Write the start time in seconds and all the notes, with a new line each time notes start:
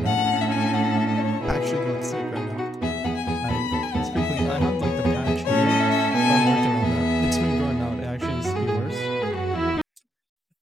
0.06 A2 C#4 A4 F#5
0.41 E5
0.52 G#5
0.74 F#5
0.97 E5
1.09 D#5
1.19 C#5
1.43 B2 E4 G#4 B4
2.12 D#4 F#4
2.36 G#4
2.59 F#4
2.81 E2 B3 G#4 E5
3.03 E2 B3 G#4 F#5
3.16 G#5
3.26 E2 B3 G#4 G#5
3.48 D#2 B3 A4 B5
3.72 D#2 B3 A4
3.83 G#5
3.93 D#2 B3 A4 F#5
4.15 E2 B3 G#4 E5
4.37 E2 B3 G#4 D#5
4.47 C#5
4.58 E2 B3 G#4 B4
4.82 E2 B3 G#4 C#5
5.04 E2 B3 G#4
5.15 D#5
5.24 E2 B3 G#4 E5
5.45 A2 C#4 C#5
5.49 A4
5.68 D#5
5.80 E5
5.90 E5
6.13 B2 B3 A4 G#5
6.47 F#5
6.57 D#5
6.81 E2 B3 G#4 E5
8.21 E2 E4
8.44 F#2 F#4
8.56 G#2 G#4
8.67 G#2 G#4
8.89 B2 F#4 B4
9.22 G#2 G#4
9.33 F#2 F#4
9.55 E2 E4
9.78 D#2 D#4